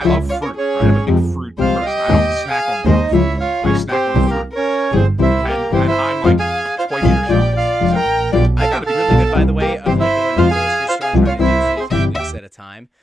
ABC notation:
X:1
M:4/4
L:1/16
Q:1/4=116
K:Fm
V:1 name="Violin"
d2 d B A4 z4 c2 e2- | e3 f3 c2 d2 d2 A2 G2- | G G2 B3 A2 c2 G2 G c3 | c f3 c f3 =d2 d3 g3 |
=d2 f =e f4 z2 G2 G c3 | c f3 c f2 d c3 A =e2 e2 |]
V:2 name="Bandoneon"
[=E=e]2 [Ff] [Dd] [Dd]4 z4 [Ff]2 [Gg]2- | [Gg]3 [Aa]3 [Ee]2 [=E=e]2 [Ff]2 [Dd]2 [Cc]2- | [Cc] [B,B]2 [Dd]3 [Cc]2 [=E=e]2 [B,B]2 [Cc] [Ee]3 | [Ff] [Aa]3 [Ff] [Aa]3 [Gg]2 [Ff]3 [Bb]3 |
[Gg]2 [=A=a] [Gg] [Aa]4 z2 [B,B]2 [Cc] [=E=e]3 | [Ff] [Aa]3 [Ff] [Aa]2 [Ff] [=E=e]3 [Cc] [Gg]2 [Gg]2 |]
V:3 name="Nylon-string guitar" clef=bass
[D,F,A,DF]2 z4 [D,F,A,DF]2 [C,F,A,CG]2 z2 [C,F,A,CG]2 z2 | [E,A,CEA]2 z4 [E,A,CEA]2 [D,F,A,DF]2 z2 [D,F,A,DF]2 z2 | [C,=E,G,C=E]2 z4 [C,E,G,CE]2 [C,E,G,CE]2 z2 [C,E,G,CE]2 z2 | [C,F,A,CF]2 z4 [C,F,A,CF]2 [F,A,=DF]2 z2 [F,A,DF]2 z2 |
[=B,,=D,G,=B,F]2 z4 [B,,D,G,B,F]2 [C,=E,G,C=E]2 z2 [C,E,G,CE]2 z2 | [C,F,A,CF]2 z4 [C,F,A,CF]2 [C,=E,G,C=E]2 z2 [C,E,G,CE]2 z2 |]
V:4 name="Double bass" clef=bass
D,,2 z4 A,,,2 F,,2 z2 C,,2 z2 | E,,2 z4 E,,2 D,,2 z2 A,,,2 z2 | C,,2 z4 G,,,2 C,,2 z2 G,,,2 z2 | F,,2 z4 C,,2 B,,,2 z2 F,,,2 =A,,,2 |
=B,,,2 z4 B,,,2 C,,2 z2 G,,,2 z2 | F,,2 z4 C,,2 C,,2 z2 G,,,2 E,,2 |]